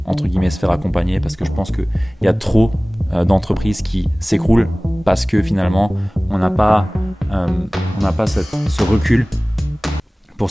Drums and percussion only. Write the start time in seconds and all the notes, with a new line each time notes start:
0.11 closed hi-hat
0.24 kick
0.37 snare, clap, closed hi-hat
0.64 kick, closed hi-hat
0.90 closed hi-hat
1.16 kick, closed hi-hat
1.42 snare, clap, closed hi-hat
1.69 closed hi-hat
1.95 kick, closed hi-hat
2.22 closed hi-hat
2.48 snare, clap, closed hi-hat
2.74 kick, closed hi-hat
3.01 kick, closed hi-hat
3.27 kick, closed hi-hat
3.53 snare, clap, closed hi-hat
3.80 closed hi-hat
4.06 kick, closed hi-hat
4.32 closed hi-hat
4.45 kick
4.58 snare, clap, closed hi-hat
4.85 kick, closed hi-hat
5.11 closed hi-hat
5.37 kick, closed hi-hat
5.64 snare, clap, closed hi-hat
5.90 closed hi-hat
6.16 kick, closed hi-hat
6.43 closed hi-hat
6.56 kick
6.69 snare, clap, closed hi-hat
6.95 kick, closed hi-hat
7.22 kick, closed hi-hat
7.48 kick, closed hi-hat
7.74 snare, clap, closed hi-hat
8.01 open hi-hat
8.27 kick, closed hi-hat, crash
8.53 closed hi-hat
8.66 kick
8.79 snare, clap, closed hi-hat
9.06 kick, closed hi-hat
9.32 closed hi-hat
9.58 kick, closed hi-hat
9.85 snare, clap, closed hi-hat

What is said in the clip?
entre guillemets, se faire accompagner parce que je pense qu'il y a trop euh, d'entreprises qui s'écroulent parce que finalement, on n'a pas, on pas cette, ce recul pour